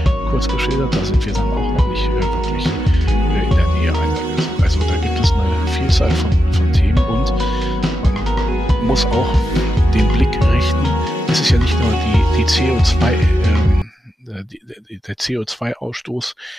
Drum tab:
HH |x-----------x-----x-----x-----x-x-x-x-----------|x-----------x-----x-----x-----x-x-x-x-----------|x-----------x-----x-----x-----x-x-x-x-----------|x-----------x-----x-----x-----x-----x-----------|
SD |------------------------o-----------------------|------------------------o-----------------------|------------------------o-----------------------|------------------------o-----------------------|
BD |o-----------------------------o-----------------|o-----------------------------o-----------------|o-----------------------------o-----------------|o-----------------o-----------o-----------o-----|

HH |x-----------x-----x-----x-----x-----x-----------|x-----------x-----o-----x-----x-----x-----------|x-----------x-----x-----x-----x-----x-----------|x-----------x-----x-----x-----x-----x-----------|
SD |------------------------o--------r-----r--------|------------------------o--------------r--------|------------------------o--------r-----r--------|------------------------o--------------r--------|
BD |o-----------------------------o-----------------|o-----------------o-----------o-----------o-----|o-----------------------------o-----------------|o-----------------o-----------o-----------o-----|